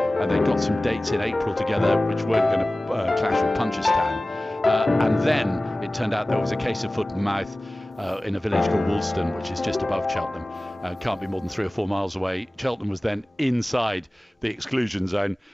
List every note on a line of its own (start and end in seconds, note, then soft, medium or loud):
0.00 0.35 F2 medium
0.00 0.35 E3 soft
0.00 0.35 A3 soft
0.00 0.36 G4 medium
0.00 0.15 A4 medium
0.00 0.37 C5 medium
0.00 0.12 D5 soft
0.00 0.37 E5 soft
0.00 0.31 F5 medium
0.16 0.42 A4 medium
0.29 1.79 E2 medium
0.29 1.81 D3 medium
0.35 1.82 G#3 medium
0.35 1.83 C4 medium
0.40 1.85 G4 medium
1.07 1.55 G#4 soft
1.33 1.71 A#4 medium
1.57 1.82 C5 soft
1.77 4.85 A2 medium
1.77 4.85 E3 soft
1.83 4.89 C4 soft
1.83 1.97 E4 medium
1.83 1.95 C5 medium
1.88 2.35 G4 medium
2.34 3.05 G4 medium
2.34 3.10 E5 loud
3.08 3.31 A4 medium
3.08 3.32 F5 medium
3.30 4.88 G3 soft
3.30 4.86 D4 soft
3.30 4.89 A4 medium
3.30 3.82 C5 medium
3.30 3.81 G5 medium
3.85 4.61 C5 medium
3.85 4.66 A5 loud
4.64 7.50 G4 medium
4.64 7.50 E5 medium
4.87 8.53 C2 soft
4.87 8.53 G2 medium
4.87 8.53 A#2 medium
4.87 8.52 E3 medium
4.87 8.53 A3 medium
4.87 8.53 D4 medium
6.28 8.53 C3 soft
6.28 8.52 G3 soft
6.28 8.54 A#3 soft
6.28 8.54 C4 soft
6.28 8.54 E4 soft
8.52 12.49 F2 medium
8.52 12.51 E3 medium
8.52 12.51 G3 medium
8.52 12.52 A3 medium
8.52 12.49 F5 medium
9.58 13.52 C4 soft
9.66 13.59 E4 soft
9.75 13.68 G4 soft
9.83 13.77 C5 soft
9.93 13.87 E5 soft
10.04 13.98 G5 soft
10.16 14.09 C6 soft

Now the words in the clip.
and they got some dates in April together which weren't going to uh, clash with Punchestown. Uh, and then it turned out there was a case of foot and mouth uh, in a village called Woolstone, which is just above Cheltenham. Uh, can't be more than three or four miles away. Cheltenham was then inside the exclusion zone,